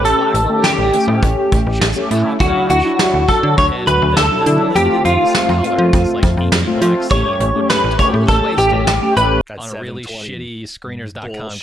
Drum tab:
HH |xxxxxxxx|xxxxxxxx|xxxxxxxx|xxxxxxxx|
SD |--o---o-|--o---o-|--o---o-|--o---o-|
BD |----oo--|o--oo---|----oo--|o--oo---|